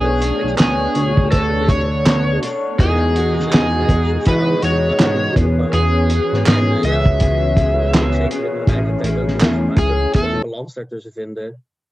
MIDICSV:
0, 0, Header, 1, 6, 480
1, 0, Start_track
1, 0, Key_signature, 4, "major"
1, 0, Tempo, 734754
1, 1823, Time_signature, 4, 2, 24, 8
1, 6812, End_track
2, 0, Start_track
2, 0, Title_t, "Electric slide guitar"
2, 0, Program_c, 0, 29
2, 0, Note_on_c, 0, 68, 77
2, 371, Note_off_c, 0, 68, 0
2, 379, Note_on_c, 0, 68, 84
2, 835, Note_off_c, 0, 68, 0
2, 859, Note_on_c, 0, 69, 88
2, 1104, Note_on_c, 0, 73, 103
2, 1108, Note_off_c, 0, 69, 0
2, 1557, Note_off_c, 0, 73, 0
2, 1830, Note_on_c, 0, 68, 88
2, 2280, Note_off_c, 0, 68, 0
2, 2315, Note_on_c, 0, 68, 90
2, 2763, Note_off_c, 0, 68, 0
2, 2797, Note_on_c, 0, 71, 98
2, 3035, Note_off_c, 0, 71, 0
2, 3038, Note_on_c, 0, 73, 116
2, 3484, Note_off_c, 0, 73, 0
2, 3751, Note_on_c, 0, 68, 81
2, 4226, Note_off_c, 0, 68, 0
2, 4234, Note_on_c, 0, 68, 95
2, 4452, Note_off_c, 0, 68, 0
2, 4474, Note_on_c, 0, 76, 102
2, 5403, Note_off_c, 0, 76, 0
2, 6392, Note_on_c, 0, 68, 88
2, 6630, Note_off_c, 0, 68, 0
2, 6632, Note_on_c, 0, 69, 91
2, 6812, Note_off_c, 0, 69, 0
2, 6812, End_track
3, 0, Start_track
3, 0, Title_t, "Clean electric guitar"
3, 0, Program_c, 1, 27
3, 0, Note_on_c, 1, 59, 86
3, 0, Note_on_c, 1, 62, 84
3, 0, Note_on_c, 1, 73, 78
3, 128, Note_off_c, 1, 73, 0
3, 135, Note_on_c, 1, 73, 50
3, 138, Note_off_c, 1, 59, 0
3, 141, Note_off_c, 1, 62, 0
3, 148, Note_on_c, 1, 62, 42
3, 370, Note_off_c, 1, 62, 0
3, 372, Note_on_c, 1, 59, 75
3, 373, Note_off_c, 1, 73, 0
3, 378, Note_on_c, 1, 62, 72
3, 381, Note_on_c, 1, 73, 82
3, 609, Note_off_c, 1, 73, 0
3, 617, Note_on_c, 1, 73, 58
3, 618, Note_off_c, 1, 59, 0
3, 621, Note_off_c, 1, 62, 0
3, 632, Note_on_c, 1, 62, 42
3, 853, Note_off_c, 1, 62, 0
3, 854, Note_on_c, 1, 59, 47
3, 860, Note_off_c, 1, 73, 0
3, 860, Note_on_c, 1, 62, 54
3, 864, Note_on_c, 1, 69, 62
3, 869, Note_on_c, 1, 73, 52
3, 1091, Note_off_c, 1, 73, 0
3, 1098, Note_off_c, 1, 69, 0
3, 1099, Note_off_c, 1, 59, 0
3, 1099, Note_on_c, 1, 73, 59
3, 1102, Note_off_c, 1, 62, 0
3, 1106, Note_on_c, 1, 69, 45
3, 1114, Note_on_c, 1, 62, 48
3, 1335, Note_off_c, 1, 62, 0
3, 1337, Note_off_c, 1, 69, 0
3, 1338, Note_on_c, 1, 59, 77
3, 1341, Note_off_c, 1, 73, 0
3, 1343, Note_on_c, 1, 62, 78
3, 1344, Note_on_c, 1, 69, 83
3, 1348, Note_on_c, 1, 73, 82
3, 1574, Note_off_c, 1, 73, 0
3, 1581, Note_off_c, 1, 59, 0
3, 1582, Note_off_c, 1, 69, 0
3, 1582, Note_on_c, 1, 73, 55
3, 1583, Note_off_c, 1, 62, 0
3, 1589, Note_on_c, 1, 69, 51
3, 1595, Note_on_c, 1, 62, 49
3, 1823, Note_off_c, 1, 73, 0
3, 1825, Note_on_c, 1, 52, 85
3, 1827, Note_off_c, 1, 69, 0
3, 1828, Note_on_c, 1, 56, 79
3, 1829, Note_off_c, 1, 62, 0
3, 1831, Note_on_c, 1, 63, 91
3, 1833, Note_on_c, 1, 66, 94
3, 2056, Note_off_c, 1, 66, 0
3, 2064, Note_off_c, 1, 52, 0
3, 2064, Note_off_c, 1, 63, 0
3, 2064, Note_on_c, 1, 66, 54
3, 2066, Note_off_c, 1, 56, 0
3, 2072, Note_on_c, 1, 63, 46
3, 2078, Note_on_c, 1, 56, 40
3, 2293, Note_off_c, 1, 56, 0
3, 2296, Note_off_c, 1, 63, 0
3, 2299, Note_off_c, 1, 66, 0
3, 2299, Note_on_c, 1, 52, 68
3, 2301, Note_on_c, 1, 56, 74
3, 2304, Note_on_c, 1, 63, 72
3, 2307, Note_on_c, 1, 66, 74
3, 2532, Note_off_c, 1, 66, 0
3, 2539, Note_off_c, 1, 63, 0
3, 2540, Note_on_c, 1, 66, 47
3, 2541, Note_off_c, 1, 52, 0
3, 2542, Note_off_c, 1, 56, 0
3, 2547, Note_on_c, 1, 63, 53
3, 2554, Note_on_c, 1, 56, 46
3, 2776, Note_off_c, 1, 56, 0
3, 2777, Note_on_c, 1, 52, 49
3, 2780, Note_off_c, 1, 63, 0
3, 2782, Note_off_c, 1, 66, 0
3, 2784, Note_on_c, 1, 56, 60
3, 2788, Note_on_c, 1, 63, 51
3, 2791, Note_on_c, 1, 66, 65
3, 3013, Note_off_c, 1, 66, 0
3, 3020, Note_off_c, 1, 52, 0
3, 3021, Note_on_c, 1, 66, 56
3, 3023, Note_off_c, 1, 63, 0
3, 3024, Note_off_c, 1, 56, 0
3, 3031, Note_on_c, 1, 63, 52
3, 3036, Note_on_c, 1, 56, 51
3, 3259, Note_off_c, 1, 56, 0
3, 3260, Note_off_c, 1, 63, 0
3, 3262, Note_off_c, 1, 66, 0
3, 3263, Note_on_c, 1, 52, 68
3, 3267, Note_on_c, 1, 56, 73
3, 3268, Note_on_c, 1, 63, 75
3, 3273, Note_on_c, 1, 66, 93
3, 3503, Note_off_c, 1, 52, 0
3, 3504, Note_off_c, 1, 66, 0
3, 3505, Note_off_c, 1, 56, 0
3, 3506, Note_off_c, 1, 63, 0
3, 3506, Note_on_c, 1, 68, 60
3, 3512, Note_on_c, 1, 61, 47
3, 3519, Note_on_c, 1, 59, 50
3, 3740, Note_off_c, 1, 59, 0
3, 3744, Note_off_c, 1, 61, 0
3, 3745, Note_off_c, 1, 68, 0
3, 3745, Note_on_c, 1, 52, 75
3, 3748, Note_on_c, 1, 59, 84
3, 3752, Note_on_c, 1, 61, 78
3, 3754, Note_on_c, 1, 68, 89
3, 3975, Note_off_c, 1, 68, 0
3, 3982, Note_off_c, 1, 61, 0
3, 3983, Note_on_c, 1, 68, 52
3, 3984, Note_off_c, 1, 52, 0
3, 3986, Note_off_c, 1, 59, 0
3, 3989, Note_on_c, 1, 61, 52
3, 3997, Note_on_c, 1, 59, 47
3, 4219, Note_off_c, 1, 59, 0
3, 4223, Note_off_c, 1, 61, 0
3, 4223, Note_off_c, 1, 68, 0
3, 4223, Note_on_c, 1, 52, 68
3, 4227, Note_on_c, 1, 59, 68
3, 4231, Note_on_c, 1, 61, 73
3, 4234, Note_on_c, 1, 68, 77
3, 4456, Note_off_c, 1, 68, 0
3, 4460, Note_off_c, 1, 61, 0
3, 4463, Note_off_c, 1, 52, 0
3, 4464, Note_on_c, 1, 68, 46
3, 4465, Note_off_c, 1, 59, 0
3, 4468, Note_on_c, 1, 61, 49
3, 4474, Note_on_c, 1, 59, 39
3, 4699, Note_off_c, 1, 59, 0
3, 4702, Note_on_c, 1, 52, 54
3, 4703, Note_off_c, 1, 68, 0
3, 4706, Note_off_c, 1, 61, 0
3, 4707, Note_on_c, 1, 59, 60
3, 4713, Note_on_c, 1, 61, 59
3, 4715, Note_on_c, 1, 68, 62
3, 4936, Note_off_c, 1, 68, 0
3, 4942, Note_off_c, 1, 52, 0
3, 4943, Note_off_c, 1, 61, 0
3, 4943, Note_on_c, 1, 68, 58
3, 4945, Note_off_c, 1, 59, 0
3, 4951, Note_on_c, 1, 61, 59
3, 4956, Note_on_c, 1, 59, 49
3, 5179, Note_off_c, 1, 59, 0
3, 5183, Note_off_c, 1, 61, 0
3, 5183, Note_off_c, 1, 68, 0
3, 5184, Note_on_c, 1, 52, 81
3, 5187, Note_on_c, 1, 59, 82
3, 5191, Note_on_c, 1, 61, 82
3, 5194, Note_on_c, 1, 68, 91
3, 5417, Note_off_c, 1, 68, 0
3, 5423, Note_off_c, 1, 52, 0
3, 5425, Note_off_c, 1, 59, 0
3, 5425, Note_off_c, 1, 61, 0
3, 5425, Note_on_c, 1, 68, 62
3, 5433, Note_on_c, 1, 61, 57
3, 5438, Note_on_c, 1, 59, 57
3, 5664, Note_off_c, 1, 68, 0
3, 5666, Note_off_c, 1, 61, 0
3, 5669, Note_on_c, 1, 57, 77
3, 5671, Note_off_c, 1, 59, 0
3, 5674, Note_on_c, 1, 61, 76
3, 5676, Note_on_c, 1, 64, 104
3, 5679, Note_on_c, 1, 68, 92
3, 5897, Note_off_c, 1, 68, 0
3, 5905, Note_on_c, 1, 68, 50
3, 5906, Note_off_c, 1, 57, 0
3, 5907, Note_off_c, 1, 64, 0
3, 5909, Note_off_c, 1, 61, 0
3, 5915, Note_on_c, 1, 64, 45
3, 5919, Note_on_c, 1, 61, 44
3, 6144, Note_off_c, 1, 68, 0
3, 6145, Note_off_c, 1, 61, 0
3, 6147, Note_off_c, 1, 64, 0
3, 6147, Note_on_c, 1, 57, 77
3, 6153, Note_on_c, 1, 61, 72
3, 6155, Note_on_c, 1, 64, 92
3, 6158, Note_on_c, 1, 68, 84
3, 6378, Note_off_c, 1, 68, 0
3, 6385, Note_off_c, 1, 57, 0
3, 6385, Note_off_c, 1, 64, 0
3, 6385, Note_on_c, 1, 68, 49
3, 6388, Note_off_c, 1, 61, 0
3, 6393, Note_on_c, 1, 64, 42
3, 6399, Note_on_c, 1, 61, 42
3, 6620, Note_off_c, 1, 61, 0
3, 6623, Note_on_c, 1, 57, 55
3, 6624, Note_off_c, 1, 68, 0
3, 6625, Note_off_c, 1, 64, 0
3, 6627, Note_on_c, 1, 61, 50
3, 6633, Note_on_c, 1, 64, 53
3, 6812, Note_off_c, 1, 57, 0
3, 6812, Note_off_c, 1, 61, 0
3, 6812, Note_off_c, 1, 64, 0
3, 6812, End_track
4, 0, Start_track
4, 0, Title_t, "Analog synth pad"
4, 0, Program_c, 2, 89
4, 0, Note_on_c, 2, 57, 68
4, 0, Note_on_c, 2, 59, 65
4, 0, Note_on_c, 2, 62, 84
4, 1796, Note_off_c, 2, 57, 0
4, 1805, Note_off_c, 2, 59, 0
4, 1806, Note_off_c, 2, 62, 0
4, 1817, Note_on_c, 2, 52, 76
4, 1817, Note_on_c, 2, 63, 73
4, 1818, Note_on_c, 2, 68, 91
4, 1819, Note_on_c, 2, 59, 62
4, 1819, Note_on_c, 2, 66, 66
4, 3483, Note_off_c, 2, 63, 0
4, 3484, Note_off_c, 2, 68, 0
4, 3510, Note_on_c, 2, 61, 72
4, 3512, Note_on_c, 2, 68, 88
4, 5634, Note_off_c, 2, 52, 0
4, 5635, Note_off_c, 2, 59, 0
4, 5635, Note_off_c, 2, 66, 0
4, 5645, Note_off_c, 2, 61, 0
4, 5646, Note_off_c, 2, 68, 0
4, 5657, Note_on_c, 2, 52, 68
4, 5657, Note_on_c, 2, 57, 71
4, 5657, Note_on_c, 2, 61, 85
4, 6812, Note_off_c, 2, 52, 0
4, 6812, Note_off_c, 2, 57, 0
4, 6812, Note_off_c, 2, 61, 0
4, 6812, End_track
5, 0, Start_track
5, 0, Title_t, "Analog synth bass"
5, 0, Program_c, 3, 38
5, 0, Note_on_c, 3, 35, 105
5, 210, Note_off_c, 3, 35, 0
5, 288, Note_on_c, 3, 35, 81
5, 365, Note_off_c, 3, 35, 0
5, 383, Note_on_c, 3, 38, 89
5, 575, Note_off_c, 3, 38, 0
5, 625, Note_on_c, 3, 38, 91
5, 1558, Note_off_c, 3, 38, 0
5, 1824, Note_on_c, 3, 40, 104
5, 2518, Note_off_c, 3, 40, 0
5, 2541, Note_on_c, 3, 40, 95
5, 2734, Note_off_c, 3, 40, 0
5, 2787, Note_on_c, 3, 52, 105
5, 2977, Note_off_c, 3, 52, 0
5, 3024, Note_on_c, 3, 40, 78
5, 3216, Note_off_c, 3, 40, 0
5, 3267, Note_on_c, 3, 44, 84
5, 3457, Note_off_c, 3, 44, 0
5, 3504, Note_on_c, 3, 40, 88
5, 3696, Note_off_c, 3, 40, 0
5, 3746, Note_on_c, 3, 40, 116
5, 4052, Note_off_c, 3, 40, 0
5, 4133, Note_on_c, 3, 44, 89
5, 4207, Note_off_c, 3, 44, 0
5, 4226, Note_on_c, 3, 44, 85
5, 4417, Note_off_c, 3, 44, 0
5, 4465, Note_on_c, 3, 37, 89
5, 5398, Note_off_c, 3, 37, 0
5, 5665, Note_on_c, 3, 33, 99
5, 5856, Note_off_c, 3, 33, 0
5, 5902, Note_on_c, 3, 33, 87
5, 6142, Note_on_c, 3, 40, 85
5, 6152, Note_off_c, 3, 33, 0
5, 6335, Note_off_c, 3, 40, 0
5, 6382, Note_on_c, 3, 37, 86
5, 6574, Note_off_c, 3, 37, 0
5, 6629, Note_on_c, 3, 40, 104
5, 6812, Note_off_c, 3, 40, 0
5, 6812, End_track
6, 0, Start_track
6, 0, Title_t, "Drums"
6, 143, Note_on_c, 9, 42, 83
6, 208, Note_off_c, 9, 42, 0
6, 380, Note_on_c, 9, 39, 80
6, 381, Note_on_c, 9, 42, 100
6, 392, Note_on_c, 9, 38, 109
6, 445, Note_off_c, 9, 39, 0
6, 446, Note_off_c, 9, 42, 0
6, 458, Note_off_c, 9, 38, 0
6, 621, Note_on_c, 9, 42, 66
6, 686, Note_off_c, 9, 42, 0
6, 767, Note_on_c, 9, 36, 91
6, 832, Note_off_c, 9, 36, 0
6, 861, Note_on_c, 9, 42, 85
6, 867, Note_on_c, 9, 36, 78
6, 926, Note_off_c, 9, 42, 0
6, 933, Note_off_c, 9, 36, 0
6, 1099, Note_on_c, 9, 36, 93
6, 1101, Note_on_c, 9, 42, 63
6, 1165, Note_off_c, 9, 36, 0
6, 1166, Note_off_c, 9, 42, 0
6, 1345, Note_on_c, 9, 39, 85
6, 1346, Note_on_c, 9, 42, 95
6, 1347, Note_on_c, 9, 38, 105
6, 1410, Note_off_c, 9, 39, 0
6, 1411, Note_off_c, 9, 42, 0
6, 1412, Note_off_c, 9, 38, 0
6, 1585, Note_on_c, 9, 42, 83
6, 1651, Note_off_c, 9, 42, 0
6, 1823, Note_on_c, 9, 36, 95
6, 1824, Note_on_c, 9, 42, 67
6, 1888, Note_off_c, 9, 36, 0
6, 1889, Note_off_c, 9, 42, 0
6, 2064, Note_on_c, 9, 42, 77
6, 2129, Note_off_c, 9, 42, 0
6, 2221, Note_on_c, 9, 38, 36
6, 2287, Note_off_c, 9, 38, 0
6, 2302, Note_on_c, 9, 39, 79
6, 2303, Note_on_c, 9, 42, 96
6, 2314, Note_on_c, 9, 38, 119
6, 2367, Note_off_c, 9, 39, 0
6, 2368, Note_off_c, 9, 42, 0
6, 2379, Note_off_c, 9, 38, 0
6, 2541, Note_on_c, 9, 36, 82
6, 2541, Note_on_c, 9, 42, 69
6, 2606, Note_off_c, 9, 36, 0
6, 2607, Note_off_c, 9, 42, 0
6, 2780, Note_on_c, 9, 42, 79
6, 2788, Note_on_c, 9, 36, 77
6, 2845, Note_off_c, 9, 42, 0
6, 2853, Note_off_c, 9, 36, 0
6, 3022, Note_on_c, 9, 42, 66
6, 3087, Note_off_c, 9, 42, 0
6, 3264, Note_on_c, 9, 39, 84
6, 3265, Note_on_c, 9, 42, 86
6, 3266, Note_on_c, 9, 38, 110
6, 3330, Note_off_c, 9, 39, 0
6, 3330, Note_off_c, 9, 42, 0
6, 3331, Note_off_c, 9, 38, 0
6, 3504, Note_on_c, 9, 36, 110
6, 3506, Note_on_c, 9, 42, 79
6, 3569, Note_off_c, 9, 36, 0
6, 3571, Note_off_c, 9, 42, 0
6, 3744, Note_on_c, 9, 42, 66
6, 3809, Note_off_c, 9, 42, 0
6, 3984, Note_on_c, 9, 42, 84
6, 4049, Note_off_c, 9, 42, 0
6, 4142, Note_on_c, 9, 38, 32
6, 4207, Note_off_c, 9, 38, 0
6, 4221, Note_on_c, 9, 39, 82
6, 4223, Note_on_c, 9, 42, 100
6, 4234, Note_on_c, 9, 38, 114
6, 4287, Note_off_c, 9, 39, 0
6, 4288, Note_off_c, 9, 42, 0
6, 4300, Note_off_c, 9, 38, 0
6, 4463, Note_on_c, 9, 42, 65
6, 4528, Note_off_c, 9, 42, 0
6, 4610, Note_on_c, 9, 36, 90
6, 4675, Note_off_c, 9, 36, 0
6, 4704, Note_on_c, 9, 42, 77
6, 4711, Note_on_c, 9, 36, 76
6, 4769, Note_off_c, 9, 42, 0
6, 4776, Note_off_c, 9, 36, 0
6, 4942, Note_on_c, 9, 36, 91
6, 4944, Note_on_c, 9, 42, 60
6, 5007, Note_off_c, 9, 36, 0
6, 5009, Note_off_c, 9, 42, 0
6, 5185, Note_on_c, 9, 39, 77
6, 5187, Note_on_c, 9, 42, 91
6, 5188, Note_on_c, 9, 38, 106
6, 5251, Note_off_c, 9, 39, 0
6, 5252, Note_off_c, 9, 42, 0
6, 5253, Note_off_c, 9, 38, 0
6, 5427, Note_on_c, 9, 42, 80
6, 5492, Note_off_c, 9, 42, 0
6, 5665, Note_on_c, 9, 36, 93
6, 5665, Note_on_c, 9, 42, 65
6, 5730, Note_off_c, 9, 36, 0
6, 5730, Note_off_c, 9, 42, 0
6, 5906, Note_on_c, 9, 42, 78
6, 5971, Note_off_c, 9, 42, 0
6, 6062, Note_on_c, 9, 38, 38
6, 6128, Note_off_c, 9, 38, 0
6, 6141, Note_on_c, 9, 39, 85
6, 6144, Note_on_c, 9, 42, 95
6, 6155, Note_on_c, 9, 38, 110
6, 6206, Note_off_c, 9, 39, 0
6, 6209, Note_off_c, 9, 42, 0
6, 6220, Note_off_c, 9, 38, 0
6, 6380, Note_on_c, 9, 42, 69
6, 6381, Note_on_c, 9, 36, 84
6, 6445, Note_off_c, 9, 42, 0
6, 6446, Note_off_c, 9, 36, 0
6, 6621, Note_on_c, 9, 42, 82
6, 6628, Note_on_c, 9, 36, 77
6, 6686, Note_off_c, 9, 42, 0
6, 6694, Note_off_c, 9, 36, 0
6, 6812, End_track
0, 0, End_of_file